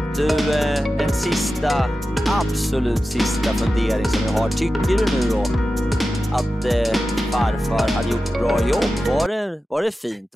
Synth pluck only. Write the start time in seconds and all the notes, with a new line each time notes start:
0.29 D#5
0.85 C#5
0.99 C#5
1.70 B4
2.17 G#4
7.78 D#5
8.35 C#5
8.49 C#5
9.05 A#4